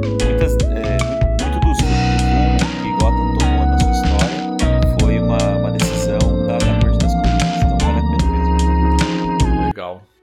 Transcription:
Already playing: G#1 A3 B3 C#4 E4 G#4
0.03 B4, cross-stick
0.20 A1 B3 C#4 G#4, closed hi-hat
0.41 A1, kick
0.60 E5, kick, closed hi-hat
0.84 B1, cross-stick
0.99 cross-stick, closed hi-hat
1.21 A1, kick
1.39 C#2 B3 C#4 G#4 G#5, closed hi-hat
1.62 C2, kick
1.78 B1 F#3 B3 C#4 D#4, kick, closed hi-hat, crash
1.82 A#4 F#5
2.19 closed hi-hat
2.39 F#3 B3 C#4 D#4
2.44 B4
2.59 C#4 D#4 A#4 A#5, snare, closed hi-hat
2.84 muted upright bass stroke
2.98 A#1 F#3 B3 C#4 D#4, kick, closed hi-hat
3.03 A#4
3.40 C#2 C#4 D#4 A#4 F#5, closed hi-hat
3.78 F#3 B3 C#4 D#4, kick, closed hi-hat
3.82 A#4
4.04 C#2, snare
4.19 snare, closed hi-hat
4.59 B1 C#4 D#4 A#4 D#5, closed hi-hat
4.83 kick
4.97 A#1 F3 A#3 C4 D4, kick, closed hi-hat
5.02 A4 D5
5.40 closed hi-hat
5.80 A1 C4 D4 A4 C5, snare, closed hi-hat
6.18 F3 A#3 C4 D4, kick, closed hi-hat
6.22 G1 A4
6.60 A1 C4 D4 A4 D5, closed hi-hat
6.81 kick
6.97 F3 A#3 C4 D4, kick, closed hi-hat
7.02 E3 F5
7.24 A#1, snare
7.40 snare, closed hi-hat
7.62 C2, kick
7.80 D2 C4 D4 A4 A#5, closed hi-hat
8.17 C#2 D#3 F3 C4 C#4 D#4 C5, kick, closed hi-hat
8.22 G4
8.29 G#4
8.59 closed hi-hat
8.80 F3 C4 C#4 D#4
8.85 G#4
8.99 F3 C4 D#4, snare, closed hi-hat
9.24 muted upright bass stroke
9.38 C2 F3 C4 C#4 D#4, kick, closed hi-hat
9.42 F4 G#5

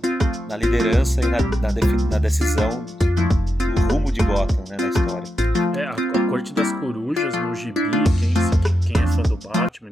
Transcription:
0.04 C4 F4, closed hi-hat, shaker
0.20 F3 A3 C4 F4, kick, cross-stick, shaker
0.34 shaker
0.50 shaker
0.63 A1 C4 F4, closed hi-hat, shaker
0.80 F3 A3 C4 F4, shaker
0.93 C2, kick, shaker
1.09 shaker
1.22 C4 F4, closed hi-hat, shaker
1.39 A#1 G3 A#3 C4 G4, kick, shaker
1.52 cross-stick, shaker
1.69 shaker
1.82 C2 G3 A#3 C4 F4, kick, cross-stick, closed hi-hat, shaker
1.99 shaker
2.12 D2, shaker
2.28 shaker
2.41 D4 F4, closed hi-hat, shaker
2.58 F3 A3 D4 F4, kick, cross-stick, shaker
2.71 shaker
2.88 shaker
3.00 F2 D4 F4, kick, closed hi-hat, shaker
3.17 F3 A3 D4 E4, shaker
3.31 F1, kick, shaker
3.47 shaker
3.60 C4 F4, closed hi-hat, shaker
3.77 F1 F3 A3 C4 F4, kick, shaker
3.90 cross-stick, shaker
4.06 shaker
4.19 F1 F3 A3 C4 F4, kick, cross-stick, closed hi-hat, shaker
4.36 shaker
4.49 kick, shaker
4.66 shaker
4.79 C4 F4, closed hi-hat, shaker
4.95 F3 A3 C4 F4, kick, cross-stick, shaker
5.09 shaker
5.25 shaker
5.38 A1 C4 F4, closed hi-hat, shaker
5.55 F3 A3 C4 F4, shaker
5.98 C4 F4
6.14 G3 A#3 C4 F4
6.57 G3 A#3 C4 E4
7.16 D4 F4
7.33 F3 A3 D4 F4
7.76 D4 E4
7.93 F3 A3 D4 F4
8.06 F2, kick, crash, shaker
8.22 shaker
8.36 F3 A3 C4 F4, closed hi-hat, shaker
8.52 F2, kick, shaker
8.65 cross-stick, shaker
8.82 shaker
8.95 E2 F3 A3 C4 D4, kick, cross-stick, closed hi-hat, shaker
9.11 shaker
9.24 kick, shaker
9.41 shaker
9.54 F3 A3 C4 F4, closed hi-hat, shaker

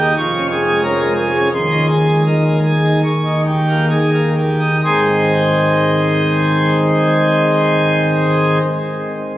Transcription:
Already playing: D#1 D#2 G4
0.01 D#4
0.17 F1 F2 C#6
0.34 C#4
0.50 G#4
0.67 G#3
0.83 C#4 A#4
1.00 G#3
1.18 G#4
1.35 C#4
1.53 D#1 D#2 C6
1.71 D#4
1.88 G#4
2.07 G#3
2.26 D#4 A#4
2.46 G#3
2.65 G#4
2.84 D#4
3.04 D#1 D#2 C#6
3.25 D#4
3.46 G4
3.69 A#3
3.90 D#4 G#4
4.13 A#3
4.37 G4
4.60 D#4
4.84 G#1 G#2 D#3 C4 D#4 G#4 C5

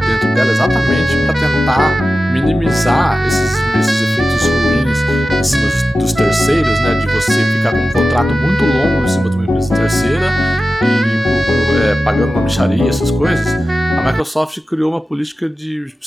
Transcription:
Already playing: F#1
0.01 A4
0.21 A2 A3 C#4 F#4
0.35 C#5
0.65 B1 A3 C#4 F#4 C#5
0.87 E1 E3 B3 D4 G#4
1.09 B3 D4 G#4
1.22 D2
1.34 B4
1.54 B3 D4 G#4
1.76 F#1 E3 A3 C#4 F#4 A4
1.99 F#2 A3 C#4 E4 F#4
2.43 G#1 A3 C#4 F#4
2.63 A1 E3 A3 C#4 E4 F#4
2.86 A3 C#4 F#4
2.99 F#1
3.10 F#4
3.30 A3 C#4 F#4
3.54 A4
3.74 A2 A3 C#4 F#4
3.87 C#5
4.19 F1 C#4 F#4 D5
4.41 E1 E3 B3 D4 G#4
4.64 B3 D4 G#4
4.75 D2
4.85 B4
5.08 B3 D4 G#4
5.29 F#1 A3 C#4 F#4 B4, muted nylon-string guitar stroke
5.51 C#2 A3 C#4 C#5
5.73 B1
5.95 A1 A3 C#4 F#4
6.17 A1 A3 C#4 F#4 E5, muted nylon-string guitar stroke
6.39 A3 C#4 F#4
6.51 F#1
6.62 E5
6.83 A3 C#4 F#4
7.06 B4
7.28 A2 A3 C#4 F#4 C#5
7.72 F1 A3 C#4 F#4 C#5
7.94 E1 E3 B3 D4 G#4 D5
8.17 B3 D4 G#4 B4
8.29 D2
8.59 B3 D4 G#4
8.82 F#1 E3 A3 C#4 F#4
9.04 F#2 A3 C#4 F#4
9.48 F#1 A3 C#4 F#4
9.70 A1 E3 A3 C#4 E4, muted nylon-string guitar stroke
9.92 A3 C#4 F#4
10.05 F#1
10.17 F#4
10.36 A3 C#4 F#4
10.59 A4
10.81 A2 A3 C#4 F#4 B4
11.03 C#5
11.25 F#1 A3 C#4 F#4
11.47 E1 E3 B3 D4 G#4
11.68 B3 D4 G#4
11.82 D2
12.12 B3 D4 G#4
12.35 F#1 E3 A3 C#4 A4
12.56 F#2 A3 C#4 A4
12.78 C#2 E3 B3 D4 G#4
13.00 B1 B3 D4 G#4
13.23 A1 E3 C#4 E4 F#4, muted nylon-string guitar stroke
13.46 A3 C#4 E4 F#4
13.58 E2
13.69 F#4
13.90 C#4 F#4, muted nylon-string guitar stroke
14.03 A1
14.13 A4

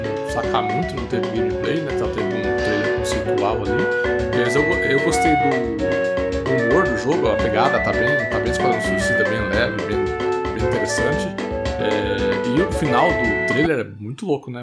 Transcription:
Already playing: C#3 C#5
0.04 C#4 E4 A4, cross-stick
0.16 ride
0.28 D5, kick, ride
0.42 E3 G3 D4 F#4, kick, cross-stick, ride
0.57 F#5
0.69 G3 D4 F#4, cross-stick, ride
0.82 E5, kick, ride
0.97 B2, kick, cross-stick, ride
1.11 G3 D4 F#4 C#5
1.23 cross-stick, ride
1.35 G3 C#4 F#4 D5, kick, ride
1.50 A2 C#5, kick, ride
1.64 cross-stick
1.76 ride
1.89 G3 C#4 F#4, kick, cross-stick, ride
2.04 E3 C#5, kick, ride
2.18 G3 C#4 F#4 E5, cross-stick
2.30 D5, ride
2.43 A3 B3 F#4, kick, ride
2.57 D3, kick, crash
2.83 A3 B3 F#4, cross-stick, closed hi-hat
2.97 C#5, kick
3.11 A2, kick, cross-stick, closed hi-hat
3.25 A3 B3 F#4 C#5
3.38 cross-stick, closed hi-hat
3.50 B4, kick
3.65 D3 A3 B3 F#4 B4, kick, closed hi-hat
3.79 cross-stick
3.91 closed hi-hat
4.03 A3 B3 F#4 D5, kick, cross-stick
4.18 A2 C#5, kick, closed hi-hat
4.32 A3 B3 F#4 D5, cross-stick, closed hi-hat
4.45 E5, closed hi-hat
4.57 C#4 E4 A#4, kick, cross-stick, closed hi-hat
4.72 F#3, kick, closed hi-hat
4.97 C#4 E4 A#4, cross-stick, closed hi-hat
5.11 F#5, kick
5.25 C#3, kick, cross-stick, closed hi-hat
5.39 C#4 E4 A#4
5.51 E5, cross-stick, closed hi-hat
5.64 kick, closed hi-hat
5.78 F#3 C#4 E4 A#4 C#5, kick, closed hi-hat
5.92 cross-stick, closed hi-hat
6.04 closed hi-hat
6.17 C#4 E4 A#4, kick, cross-stick
6.32 C#3 C#5, kick, closed hi-hat
6.46 C#4 E4 A#4 E5, cross-stick, closed hi-hat
6.58 D5, closed hi-hat
6.71 A3 D4 F#4, kick, cross-stick, closed hi-hat
6.85 B2, kick, closed hi-hat
7.11 A3 D4 F#4, cross-stick, closed hi-hat
7.23 C#5, kick
7.38 F#3, kick, cross-stick, closed hi-hat
7.53 A3 D4 F#4
7.64 D5, cross-stick, closed hi-hat
7.77 E5, kick
7.91 B2 A3 D4 F#4 D5, kick, closed hi-hat
8.07 cross-stick
8.19 E5, closed hi-hat
8.30 A3 D4 F#4 D5, kick, cross-stick
8.45 F#3 D5, kick, closed hi-hat
8.59 A3 D4 F#4 F#5, cross-stick, closed hi-hat
8.72 E5, closed hi-hat
8.84 G3 C4 E4, kick, cross-stick, closed hi-hat
8.99 A2 D5, kick, closed hi-hat
9.13 G3 C4 E4
9.25 C5, cross-stick, closed hi-hat
9.38 kick
9.53 E3 G3 C4 E4, kick, cross-stick, closed hi-hat
9.79 A4, cross-stick, closed hi-hat
9.91 C4 F#4 A4, kick, closed hi-hat
10.06 D3, kick, closed hi-hat
10.20 C4 F#4 A4, cross-stick, closed hi-hat
10.32 closed hi-hat
10.45 kick, cross-stick
10.59 A2 C4 F#4 A4 C5, kick, closed hi-hat
10.73 E5, cross-stick, closed hi-hat
10.85 D5, closed hi-hat
10.97 B3 E4 A4, kick, cross-stick, closed hi-hat
11.12 G3, kick, closed hi-hat
11.38 B3 E4 A4, cross-stick, closed hi-hat
11.51 C#5, kick
11.65 D3, kick, cross-stick, closed hi-hat
11.79 B3 E4 A4
11.91 cross-stick, closed hi-hat
12.04 B4, kick
12.18 G3 B3 E4 A4 B4, kick, closed hi-hat
12.32 cross-stick
12.44 closed hi-hat
12.56 B3 E4 A4 D5, kick, cross-stick
12.71 D3 C#5, kick, closed hi-hat
12.85 B3 E4 A4 D5, cross-stick, closed hi-hat
12.97 E5, closed hi-hat
13.09 C4 E4 A4, kick, cross-stick, closed hi-hat
13.24 F#3, kick, closed hi-hat
13.50 cross-stick, closed hi-hat
13.63 C4 E4 A4, kick

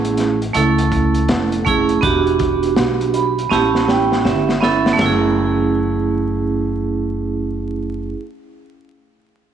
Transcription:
Already playing: A1 A3 C#4 E4 G#4
0.05 closed hi-hat
0.17 snare, closed hi-hat
0.42 closed hi-hat
0.53 C#2 A3 C#4 E4 A4, closed hi-hat
0.78 closed hi-hat
0.92 kick, closed hi-hat
1.14 closed hi-hat
1.28 F1, snare, closed hi-hat
1.52 closed hi-hat
1.65 A3 C#4 E4 G#4, kick, closed hi-hat
1.89 closed hi-hat
2.01 E1 B3 D4 F#4 G4, kick, closed hi-hat
2.27 closed hi-hat
2.39 kick, closed hi-hat
2.63 closed hi-hat
2.76 B1, snare, closed hi-hat
3.01 closed hi-hat
3.14 B5, closed hi-hat
3.38 closed hi-hat
3.50 A1 B3 C#4 E4 G4 A5, snare
3.75 snare
3.88 G5, snare
4.12 snare
4.25 G1 E5, snare
4.49 snare
4.60 B3 C#4 E4 A4 E5, snare
4.86 snare
4.93 A3
4.97 F#1 C#4, snare, ride bell
5.01 E4
5.06 G#4

